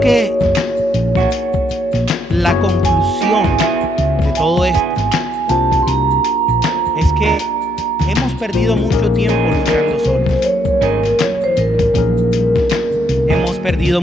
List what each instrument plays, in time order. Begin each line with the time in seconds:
Already playing: fretless electric bass G#1, tine electric piano A#3 D#4 F#4 G#4 C#5, vibraphone C#5
0.02 shaker
0.16 closed hi-hat, shaker
0.40 fretless electric bass F#1, kick, snare, shaker
0.55 finger snap, snare, closed hi-hat, shaker
0.58 finger snap
0.77 muted fretless electric bass stroke, shaker
0.94 fretless electric bass A#1, closed hi-hat
1.15 clean electric guitar A#3 C#4 F#4, kick, snare, shaker
1.30 closed hi-hat, shaker
1.53 kick, shaker
1.69 muted fretless electric bass stroke, closed hi-hat, shaker
1.91 fretless electric bass A#1, snare, closed hi-hat, shaker
2.08 finger snap, snare, closed hi-hat, shaker
2.11 finger snap
2.30 fretless electric bass G#1, kick, shaker
2.45 fretless electric bass F#1, tine electric piano B3 E4 F#4 G#4, closed hi-hat, shaker
2.49 tine electric piano C#5
2.69 closed hi-hat, shaker
2.83 vibraphone G#5, kick, closed hi-hat, shaker
3.06 shaker
3.21 clean electric guitar A#3 D#4 G4, closed hi-hat, shaker
3.36 clean electric guitar B3 E4 G#4
3.44 fretless electric bass G#1, kick, snare, shaker
3.59 clean electric guitar B3 E4 G#4, vibraphone E5, finger snap, snare, closed hi-hat, shaker
3.62 finger snap
3.81 muted fretless electric bass stroke, shaker
3.98 fretless electric bass C#2, closed hi-hat
4.19 kick, snare, shaker
4.35 vibraphone G#5, closed hi-hat, shaker
4.57 kick, shaker
4.73 clean electric guitar B3 E4 G#4, muted fretless electric bass stroke, closed hi-hat, shaker
4.95 fretless electric bass G#1, snare, closed hi-hat, shaker
5.12 finger snap, snare, closed hi-hat, shaker
5.15 finger snap
5.33 shaker
5.48 fretless electric bass C2, tine electric piano A#3 D4 F4 G4 C5, vibraphone A5, closed hi-hat, shaker
5.71 kick, closed hi-hat, shaker
5.82 vibraphone C6
5.87 fretless electric bass C2, vibraphone A#5, closed hi-hat, shaker
6.10 shaker
6.24 closed hi-hat, shaker
6.48 fretless electric bass A#1, shaker
6.62 finger snap, snare, closed hi-hat, shaker
6.85 muted fretless electric bass stroke, shaker
7.01 fretless electric bass D2, closed hi-hat
7.24 clean electric guitar D4 F4 A#4, snare, shaker
7.39 closed hi-hat, shaker
7.61 shaker
7.78 muted fretless electric bass stroke, closed hi-hat, shaker
7.99 fretless electric bass D2, snare, closed hi-hat, shaker
8.15 fretless electric bass C2, finger snap, snare, closed hi-hat, shaker
8.18 finger snap
8.38 shaker
8.53 fretless electric bass A#1, tine electric piano A#3 D4 F4 G4 C5, closed hi-hat, shaker
8.76 fretless electric bass C2, shaker
8.90 fretless electric bass A#1, tine electric piano A#3 C#4 D#4 G#4, kick, closed hi-hat, shaker
8.95 tine electric piano A#4
9.14 shaker
9.28 clean electric guitar C#4 D#4 G#4, closed hi-hat, shaker
9.51 kick, snare, shaker
9.66 clean electric guitar C#4 D#4 G#4, vibraphone A#4, finger snap, snare, closed hi-hat, shaker
9.69 finger snap
9.88 muted fretless electric bass stroke, shaker
10.05 fretless electric bass C2, vibraphone C5, closed hi-hat
10.26 kick, snare, shaker
10.42 vibraphone C#5, closed hi-hat, shaker
10.65 muted fretless electric bass stroke, kick, shaker
10.81 fretless electric bass G#1, clean electric guitar C#4 D#4 G#4, vibraphone A#4, closed hi-hat
11.03 snare, closed hi-hat, shaker
11.19 vibraphone C#5, finger snap, snare, closed hi-hat, shaker
11.22 finger snap
11.41 vibraphone C5, shaker
11.56 fretless electric bass A1, vibraphone A#4, closed hi-hat, shaker
11.79 kick, closed hi-hat, shaker
11.94 fretless electric bass A#1, tine electric piano A#3 C#4 D#4 G#4, kick, closed hi-hat, shaker
11.98 tine electric piano A#4
12.17 shaker
12.32 closed hi-hat, shaker
12.55 kick, snare, shaker
12.70 finger snap, snare, closed hi-hat, shaker
12.73 finger snap
12.92 muted fretless electric bass stroke, shaker
13.09 fretless electric bass C2, closed hi-hat
13.30 clean electric guitar C#4 D#4 G#4, kick, snare, shaker
13.46 closed hi-hat, shaker
13.68 muted fretless electric bass stroke, kick, shaker
13.85 fretless electric bass C#2, closed hi-hat